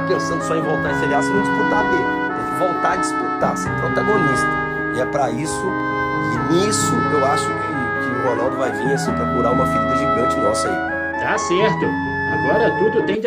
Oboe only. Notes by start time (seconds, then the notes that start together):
Already playing: C#5
0.41 D#5
0.64 C#5
0.88 B4
2.29 A4
3.65 G#4
5.44 C5
6.37 A4
7.74 G#4
8.13 A4
8.27 B4
8.37 C#5
8.48 D#5
8.56 E5
8.64 F#5
8.72 G#5
8.79 A5
8.87 G#5
8.96 F#5
9.05 E5
10.66 F#5
10.89 G#5
11.13 A5
11.36 C#6
11.59 B5
11.76 B5
11.83 A5